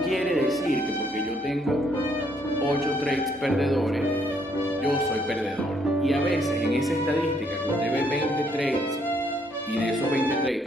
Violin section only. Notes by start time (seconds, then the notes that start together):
Already playing: D#5
0.13 D5
0.38 D5
0.65 G5
1.95 D#5
2.20 D5
2.46 D5
2.72 G5
4.03 D#5
4.30 D5
4.56 D5
4.83 G5
6.14 D#5
6.40 D5
6.66 B4
7.44 D5
7.71 F5
7.97 A5
8.22 G5
8.48 F5
8.74 E5
9.01 F5
9.53 D5
9.80 F5
10.05 A5
10.31 G5